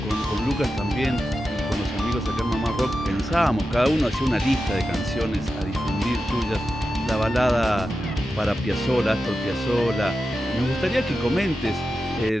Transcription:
0.10 picked electric bass D1, distorted electric guitar D2 A2 D3, lead electric guitar D6, kick, crash, china
0.24 lead electric guitar C6, kick
0.37 picked electric bass D1, distorted electric guitar D2 A2, lead electric guitar A5, kick
0.51 distorted electric guitar D2 A2, lead electric guitar G#5, kick
0.64 picked electric bass D1, distorted electric guitar D2 A2, lead electric guitar G5, kick, snare, china
0.78 lead electric guitar A5, kick
0.91 picked electric bass D1, distorted electric guitar D2 A2, lead electric guitar G5, kick
1.04 distorted electric guitar D2 A2, lead electric guitar F5, kick
1.18 picked electric bass D2, distorted electric guitar D2 A2, lead electric guitar D5, kick, china
1.32 lead electric guitar F5, kick
1.44 picked electric bass D2, distorted electric guitar D2 A2, overdriven electric guitar D3, lead electric guitar D5, kick
1.59 distorted electric guitar D2 A2, kick
1.72 picked electric bass D1, distorted electric guitar D2 A2 D3, kick, snare, china
1.85 kick
1.98 picked electric bass D1, distorted electric guitar D2 A2 D3, lead electric guitar D6, kick
2.12 distorted electric guitar D2 A2, kick
2.26 picked electric bass D1, distorted electric guitar D2 A2, overdriven electric guitar D3, lead electric guitar D6, kick, china
2.39 lead electric guitar C6, kick
2.52 picked electric bass D1, distorted electric guitar D2 A2, lead electric guitar A5, kick
2.66 distorted electric guitar D2 A2, lead electric guitar C6, kick
2.79 picked electric bass D1, distorted electric guitar D2 A2, lead electric guitar D6, kick, snare, china
2.93 kick
3.05 picked electric bass D1, distorted electric guitar D2 A2, kick
3.19 distorted electric guitar D2 A2, kick
3.32 picked electric bass D1, distorted electric guitar D2 A2, kick, china
3.46 kick
3.59 picked electric bass D1, distorted electric guitar D2 A2, overdriven electric guitar D3, kick
3.73 distorted electric guitar D2 A2, kick
3.86 picked electric bass G1, distorted electric guitar G2 D3 G3, kick, snare, china
4.00 kick
4.12 picked electric bass G1, distorted electric guitar G2 D3 G3, lead electric guitar C6, kick
4.27 distorted electric guitar G2 D3, lead electric guitar A5, kick
4.39 picked electric bass D1, distorted electric guitar D2 A2 D3, lead electric guitar G5, kick, crash, china
4.53 kick
4.67 picked electric bass D1, distorted electric guitar D2 A2, lead electric guitar F5, kick
4.80 distorted electric guitar D2 A2, kick
4.93 picked electric bass D1, distorted electric guitar D2 A2, lead electric guitar D5, kick, snare, china
5.08 kick
5.20 picked electric bass D1, distorted electric guitar D2 A2, kick
5.34 distorted electric guitar D2 A2, kick
5.46 distorted electric guitar D2 A2, picked electric bass D2, kick, china
5.61 kick
5.73 distorted electric guitar D2 A2, picked electric bass D2, overdriven electric guitar D3, lead electric guitar C6, kick
5.87 distorted electric guitar D2 A2, lead electric guitar A5, kick
6.00 picked electric bass D1, distorted electric guitar D2 A2 D3, lead electric guitar C6, kick, snare, china
6.15 lead electric guitar A5, kick
6.27 picked electric bass D1, distorted electric guitar D2 A2 D3, lead electric guitar C6, kick
6.40 distorted electric guitar D2 A2, lead electric guitar A5, kick
6.54 picked electric bass D1, distorted electric guitar D2 A2, overdriven electric guitar D3, lead electric guitar A5, kick, china
6.69 kick
6.81 picked electric bass D1, distorted electric guitar D2 A2, kick
6.95 distorted electric guitar D2 A2, kick
7.09 picked electric bass D1, distorted electric guitar D2 A2, kick, snare, china
7.23 kick
7.36 picked electric bass D1, distorted electric guitar D2 A2, kick
7.50 distorted electric guitar D2 A2, kick
7.63 picked electric bass D1, distorted electric guitar D2 A2, kick, snare
7.78 snare
7.90 picked electric bass D1, distorted electric guitar D2 A2, overdriven electric guitar D3, high tom
8.03 distorted electric guitar D2 A2, high tom
8.16 picked electric bass C2, distorted electric guitar C3 G3 C4, kick, mid tom
8.31 mid tom
8.43 picked electric bass C2, distorted electric guitar C3 G3 C4, floor tom
8.57 distorted electric guitar C3 G3, floor tom
8.70 picked electric bass C2, distorted electric guitar C3 G3 C4, lead electric guitar A#3 A#4
8.98 picked electric bass C2, lead electric guitar C4 C5
9.25 picked electric bass C2, lead electric guitar D4 D5
9.52 picked electric bass C2, overdriven electric guitar C3 G3 C4, lead electric guitar C4 C5
9.78 picked electric bass C2, lead electric guitar E4 E5
10.04 picked electric bass C2, distorted electric guitar C3 G3 C4
10.32 picked electric bass C2, distorted electric guitar C3 G3 C4, lead electric guitar D4 D5
10.59 picked electric bass E1, lead electric guitar C4 C5
10.85 picked electric bass F1, distorted electric guitar F2 C3 F3
11.12 picked electric bass F1, lead electric guitar A#3 A#4
11.40 picked electric bass F1
11.64 picked electric bass F1, overdriven electric guitar F2 C3 F3, lead electric guitar G4 G5
11.93 picked electric bass F1
12.19 picked electric bass F1, distorted electric guitar F2 C3 F3

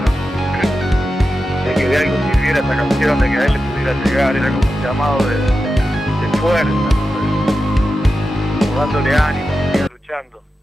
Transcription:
0.05 picked electric bass F#1, distorted electric guitar F#3 C#4 F#4 A#4, kick, open hi-hat
0.34 picked electric bass F#1
0.38 lead electric guitar G#5
0.62 picked electric bass F#1, snare, open hi-hat
0.66 lead electric guitar D#5
0.81 lead electric guitar F#5
0.92 kick
1.20 picked electric bass F#1, distorted electric guitar F#3 C#4 F#4 A#4, kick, open hi-hat
1.48 picked electric bass F#1
1.66 lead electric guitar D#5
1.76 picked electric bass F#1, snare, open hi-hat
2.05 picked electric bass C2
2.22 lead electric guitar G#5
2.33 picked electric bass C#2, distorted electric guitar C#3 G#3 C#4 F4 G#4, kick, open hi-hat
2.63 picked electric bass C#2
2.91 picked electric bass C#2, lead electric guitar G#5, snare, open hi-hat
3.20 kick
3.46 picked electric bass C#2, distorted electric guitar C#3 G#3 C#4 F4 G#4, kick, open hi-hat
3.76 picked electric bass C#2
4.04 picked electric bass C#2, snare, open hi-hat
4.34 picked electric bass A#1
4.61 picked electric bass G#1, distorted electric guitar G#2 D#3 G#3 C4 D#4 G#4, kick, open hi-hat
4.91 picked electric bass G#1
5.19 picked electric bass G#1, lead electric guitar B4, snare, open hi-hat
5.48 lead electric guitar F#5, kick
5.66 lead electric guitar D#5
5.77 picked electric bass G#1, distorted electric guitar G#2 D#3 G#3 C4 D#4 G#4, lead electric guitar F#5, kick, open hi-hat
5.94 lead electric guitar G#5
6.06 picked electric bass G#1, lead electric guitar B5
6.34 picked electric bass G#1, lead electric guitar C6, snare, open hi-hat
6.63 picked electric bass C#2
6.89 picked electric bass G#1, distorted electric guitar G#2 D#3 G#3 C4 D#4 G#4, kick, open hi-hat
7.21 picked electric bass G#1
7.48 picked electric bass G#1, snare, open hi-hat
7.77 kick
8.03 picked electric bass G#1, distorted electric guitar G#2 D#3 G#3 C4 D#4 G#4, kick, open hi-hat
8.35 picked electric bass G#1
8.61 picked electric bass G#1, snare, open hi-hat
8.76 lead electric guitar B5
8.90 picked electric bass G#1, lead electric guitar G#5
9.06 lead electric guitar C#6
9.16 picked electric bass F#1, distorted electric guitar F#2 C#3 F#3 A#3 C#4 F#4, lead electric guitar G#5, kick, open hi-hat
9.34 lead electric guitar F#5
9.47 picked electric bass F#1, lead electric guitar D#5
9.74 picked electric bass F#1, lead electric guitar C#5, snare, open hi-hat

